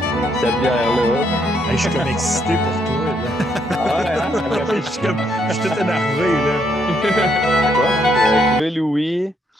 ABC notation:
X:1
M:3/4
L:1/16
Q:1/4=147
K:A
V:1 name="Violin"
d2 f b g2 f a b2 a f | e2 g c' b2 g b g2 f e | f2 a2 e2 f e d2 f2 | f4 e6 z2 |
C E C E C E C E C E C E | A F A F A F A F A F A F | B G B G B G B G B G B G |]
V:2 name="Violin"
A B A B A B A B A B A B | G B G B G B G B G B G B | A8 A4 | A4 c2 B2 A2 G2 |
c2 e a f2 e g f e3 | d3 c d4 e2 f2 | e2 f b g2 f a g f3 |]
V:3 name="Viola"
A, B, A, B, A, B, A, B, A, B, A, B, | G, B, G, B, G, B, G, B, G, B, G, B, | A,8 B,4 | C4 C4 B,2 z2 |
A12- | A12 | B12 |]
V:4 name="Cello" clef=bass
D,,4 D,,4 D,,4 | E,,4 E,,4 E,,4 | F,,4 E,,4 D,,4 | E,,8 E,,2 z2 |
A,,4 A,,4 A,,4 | D,,4 D,,4 D,,4 | D,,4 D,,4 D,,4 |]